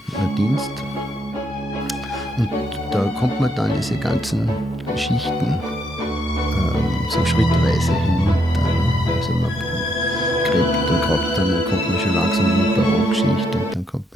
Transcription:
Already playing: violin section C#6
0.14 cello section C#2, double bass section C#2, viola section C#4 E4, violin section G#4 C#5
0.54 viola section C#4 E4, violin section G#4 C#5
0.95 viola section C#4 E4, violin section G#4 C#5
1.34 cello section C#2, double bass section C#2, viola section C#4 E4, violin section G#4 C#5 G#5
1.73 viola section C#4 E4, violin section G#4 C#5
2.13 viola section C#4 E4, violin section G#4 C#5
2.51 cello section D2, double bass section D2, viola section A3 D4, violin section F#4 C#5 F#5
2.90 viola section A3 D4, violin section F#4 C#5
3.29 viola section A3 D4, violin section F#4 C#5
3.68 double bass section C#2, cello section C#2, viola section A3 E4, violin section A4 C#5 E5
4.08 viola section A3 E4, violin section A4 C#5
4.47 viola section A3 E4, violin section A4 C#5
4.85 double bass section D2, cello section D2, viola section A3 D4, violin section F#4 B4 F#5
5.25 viola section A3 D4, violin section F#4 B4
5.62 viola section A3 D4, violin section F#4 B4 D6
5.99 double bass section D2, cello section D2, viola section A3 D4, violin section F#4 B4 C#6
6.36 viola section A3 D4, violin section F#4 B4
6.74 viola section A3 D4, violin section F#4 B4 B5
7.12 double bass section E1, cello section E2, viola section G#3 E4, violin section E4 B4
7.50 viola section G#3 E4, violin section E4 B4
7.87 viola section G#3 E4, violin section E4 B4 A5
8.19 violin section C#6
8.25 double bass section E1, cello section E2, viola section G#3 E4, violin section E4 B4 B5
8.65 viola section G#3 E4, violin section E4 B4
9.06 viola section G#3 E4, violin section E4 B4
9.45 double bass section D2, cello section D2, viola section B3 E4, violin section E4 B4 G#6
10.57 violin section F#6
11.69 double bass section C#2, cello section C#2, viola section A3, violin section A4 C#5 E6
12.82 violin section C#6

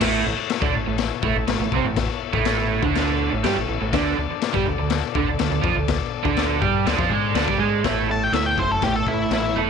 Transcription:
0.01 fingered electric bass A1, overdriven electric guitar A2 A3, transistor combo organ E4 A4 C#5, kick, snare, crash
0.26 fingered electric bass A1, overdriven electric guitar A2
0.38 muted fingered electric bass stroke, muted overdriven electric guitar stroke
0.50 snare, crash
0.61 fingered electric bass D2, overdriven electric guitar D3 D4, kick
0.74 fingered electric bass A1, overdriven electric guitar A2
0.87 fingered electric bass A1, overdriven electric guitar A2
0.98 snare, crash
1.23 fingered electric bass A1, overdriven electric guitar A2 A3, kick
1.35 fingered electric bass A1, overdriven electric guitar A2
1.47 fingered electric bass A1, overdriven electric guitar A2, snare, crash
1.59 fingered electric bass A1, overdriven electric guitar A2
1.72 fingered electric bass C2, overdriven electric guitar C3 C4, kick
1.84 fingered electric bass A1, overdriven electric guitar A2
1.96 kick, snare, crash
2.33 fingered electric bass A1, overdriven electric guitar A2 A3, kick
2.45 snare, crash
2.82 fingered electric bass D2, overdriven electric guitar D3 D4, kick
2.95 snare, crash
3.32 fingered electric bass A1, overdriven electric guitar A2
3.43 fingered electric bass G2, overdriven electric guitar G3 G4, snare, crash
3.57 fingered electric bass A1, overdriven electric guitar A2
3.68 fingered electric bass A1, overdriven electric guitar A2
3.81 fingered electric bass A1, overdriven electric guitar A2
3.93 fingered electric bass D2, overdriven electric guitar D3 D4, transistor combo organ D4 A4 D5, kick, snare, crash
4.17 fingered electric bass D2, overdriven electric guitar D3
4.30 muted fingered electric bass stroke, muted overdriven electric guitar stroke
4.42 snare, crash
4.53 fingered electric bass G2, overdriven electric guitar G3 G4, kick
4.66 fingered electric bass D2, overdriven electric guitar D3
4.79 fingered electric bass D2, overdriven electric guitar D3
4.90 snare, crash
5.15 fingered electric bass D2, overdriven electric guitar D3 D4, kick
5.28 fingered electric bass D2, overdriven electric guitar D3
5.39 fingered electric bass D2, overdriven electric guitar D3, snare, crash
5.51 fingered electric bass D2, overdriven electric guitar D3
5.62 fingered electric bass F2, overdriven electric guitar F3 F4, kick
5.75 fingered electric bass D2, overdriven electric guitar D3
5.88 kick, snare, crash
6.23 fingered electric bass D2, overdriven electric guitar D3 D4, kick
6.37 snare, crash
6.60 fingered electric bass G2, overdriven electric guitar G3 G4, kick
6.86 fingered electric bass D2, overdriven electric guitar D3 D4, snare, crash
6.97 fingered electric bass F2, overdriven electric guitar F3 F4, kick
7.09 fingered electric bass G#2, overdriven electric guitar G#3 G#4
7.34 fingered electric bass D2, overdriven electric guitar D3 D4, snare, crash
7.46 fingered electric bass G2, overdriven electric guitar G3 G4, kick
7.58 fingered electric bass G#2, overdriven electric guitar G#3 G#4
7.81 fingered electric bass A1, overdriven electric guitar A3 E4, transistor combo organ E4 A4 C#5, kick, snare, crash
7.86 overdriven electric guitar A4
8.09 overdriven electric guitar A3 E4, lead electric guitar A5
8.23 lead electric guitar G5
8.32 fingered electric bass D2, overdriven electric guitar A3 E4, lead electric guitar E5, snare, crash
8.46 lead electric guitar G5
8.57 fingered electric bass F#1, overdriven electric guitar A3 E4, lead electric guitar C5, kick
8.71 lead electric guitar A4
8.82 fingered electric bass A1, overdriven electric guitar A3 E4, lead electric guitar G4, kick, snare, crash
8.96 lead electric guitar A4
9.06 fingered electric bass A1, overdriven electric guitar A3 E4, lead electric guitar E4, kick
9.31 fingered electric bass A1, overdriven electric guitar A3 E4, lead electric guitar E4, snare, crash
9.56 fingered electric bass E1, overdriven electric guitar A3 E4 A4

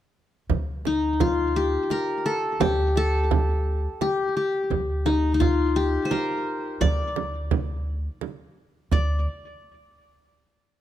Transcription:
0.50 upright bass D2, frame drum
0.85 qanun D#4, frame drum
1.20 qanun F4, frame drum
1.56 qanun G4
1.90 qanun A#4, frame drum
2.26 qanun A4
2.60 upright bass D2, qanun G4, frame drum
2.96 qanun A4, frame drum
3.31 frame drum
4.01 qanun G4, frame drum
4.37 qanun G4
4.70 upright bass D2, frame drum
5.06 qanun D#4, frame drum
5.34 qanun D#4
5.40 qanun F4, frame drum
5.76 qanun G4
6.05 qanun C5
6.11 qanun A#4, frame drum
6.81 upright bass D2, qanun D5, frame drum
7.16 frame drum
7.51 frame drum
8.21 frame drum
8.92 upright bass D2, qanun D5, frame drum

